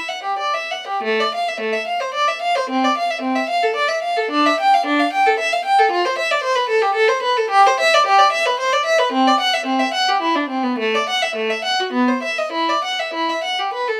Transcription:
0.08 F#5
0.23 G4
0.38 D5
0.54 E5
0.71 F#5
0.87 G4
1.03 A3
1.20 D5
1.35 F5
1.48 E5
1.60 A3
1.73 E5
1.87 F5
2.00 C5
2.14 D5
2.28 E5
2.41 F5
2.55 C5
2.70 C4
2.84 D5
2.97 F5
3.10 E5
3.21 C4
3.35 E5
3.49 F5
3.63 A4
3.75 D5
3.88 E5
4.02 F5
4.17 A4
4.31 D4
4.46 E5
4.60 G5
4.74 F5
4.86 D4
5.00 F5
5.13 G5
5.26 A4
5.39 E5
5.52 F5
5.65 G5
5.79 A4
5.91 F4
6.05 C5
6.18 E5
6.31 D5
6.43 C5
6.55 B4
6.69 A4
6.82 G4
6.95 A4
7.08 C5
7.22 B4
7.37 A4
7.50 G4
7.67 C5
7.80 E5
7.94 D5
8.06 G4
8.19 D5
8.32 E5
8.46 B4
8.59 C5
8.73 D5
8.85 E5
8.99 B4
9.12 C4
9.27 D5
9.40 F#5
9.54 E5
9.66 C4
9.80 E5
9.94 F#5
10.08 G4
10.21 E4
10.35 D4
10.49 C4
10.63 B3
10.79 A3
10.95 D5
11.09 F#5
11.22 E5
11.36 A3
11.50 E5
11.64 F#5
11.80 F#4
11.93 B3
12.08 C5
12.23 E5
12.38 D#5
12.52 E4
12.69 D5
12.84 F#5
12.99 E5
13.14 E4
13.29 E5
13.44 F#5
13.59 G4
13.73 B4
13.88 A4

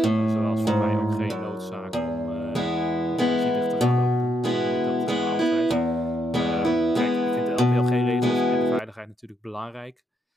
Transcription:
0.04 A2
0.67 G#2
1.30 F#2
1.93 E2
2.55 E3 G#3 B3 E4
3.18 E3 G#3 B3 E4
3.81 B2
4.44 E3 G#3 B3 E4
5.08 E3 G#3 B3 E4
5.39 B3 E4
5.71 E2
6.34 E3 G#3 B3 E4
6.65 B3 E4
6.95 E3 G#3 B3 E4
7.58 B2
8.22 E3 G#3 B3 E4

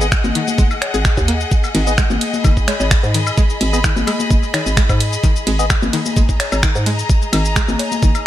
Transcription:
Already playing: G#1 G#4 D#5 F#5
0.01 B3 G#4 D#5, cabasa
0.12 finger snap, kick, cabasa
0.24 G#1, high conga, cabasa
0.35 D#3, closed hi-hat
0.48 high conga, cabasa
0.58 F#1 G#3, kick, cabasa
0.71 cabasa, high woodblock
0.82 finger snap, closed hi-hat, cowbell
0.94 G#1 G#4, cabasa
1.05 finger snap, kick, cabasa
1.17 D#2, kick, cabasa
1.28 A#3, closed hi-hat
1.41 cabasa
1.51 kick, cabasa
1.64 cabasa, high woodblock
1.75 G#1 D#3, closed hi-hat, ride
1.87 B3 G#4 D#5, cabasa
1.98 G#3, finger snap, kick, cabasa
2.10 G#1, high conga, cabasa
2.21 closed hi-hat, ride
2.34 high conga, cabasa
2.42 F#1 D#3 B5, kick, cabasa, high woodblock
2.57 kick, cabasa
2.68 G#3, finger snap, closed hi-hat, ride, cowbell
2.80 G#1, cowbell, cabasa
2.91 finger snap, kick, cabasa
3.03 G#2, cabasa
3.14 D#3, closed hi-hat, ride
3.27 cabasa, high woodblock
3.37 G#3, kick, cabasa
3.50 cabasa
3.61 G#1, closed hi-hat, ride
3.73 B3 G#4 D#5, cabasa
3.84 D#3, finger snap, kick, cabasa
3.96 G#1, high conga, cabasa
4.07 G#3, closed hi-hat, ride, high woodblock
4.20 high conga, cabasa
4.31 F#1, kick, cabasa
4.43 cabasa
4.54 D#3, finger snap, closed hi-hat, ride, cowbell
4.66 G#1, cabasa
4.77 G#3, finger snap, kick, cabasa
4.89 G#2, kick, cabasa, high woodblock
5.00 closed hi-hat, ride
5.13 cabasa
5.23 D#3, kick, cabasa
5.36 cabasa
5.47 G#1 G#3, closed hi-hat, ride
5.59 B3 G#4 D#5, cabasa
5.70 finger snap, kick, cabasa, high woodblock
5.82 G#1, high conga, cabasa
5.93 D#3, closed hi-hat, ride
6.06 high conga, cabasa
6.15 F#1 G#3 A#5, kick, cabasa
6.29 kick, cabasa
6.40 finger snap, closed hi-hat, ride, cowbell
6.52 G#1, cowbell, cabasa, high woodblock
6.63 D#3, finger snap, kick, cabasa
6.75 G#2, cabasa
6.86 G#3, closed hi-hat, ride
6.99 cabasa
7.10 kick, cabasa
7.22 cabasa
7.33 G#1 D#3, closed hi-hat, ride, high woodblock
7.45 cabasa
7.56 G#3, finger snap, kick, cabasa
7.68 G#1, high conga, cabasa
7.79 closed hi-hat, ride, cowbell
7.92 high conga, cabasa
8.03 F#1 D#3, kick, cabasa
8.15 closed hi-hat, cabasa, high woodblock

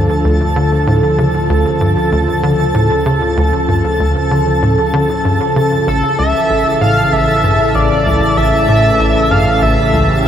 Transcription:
Already playing: D2 F3 D4 A4 A5
0.24 D2
0.56 D3
0.87 A2 C#3
1.18 C#3
1.50 D2
1.81 G2
2.12 D2
2.43 D3
2.75 A2
3.06 C#3
3.37 D2
3.68 G2
4.00 D2
4.31 D3
4.62 A2
4.93 D3
5.25 G2
5.56 C#3
5.87 A1 E3 A4
6.19 C#2 E5
6.50 A1
6.81 A2 F5
7.12 A1 E5
7.44 G2
7.75 A1 D5
8.06 C#2
8.37 A1 E5
8.68 A2
9.00 A1
9.31 G2 F5
9.62 A1 G4 E5
9.93 C#2

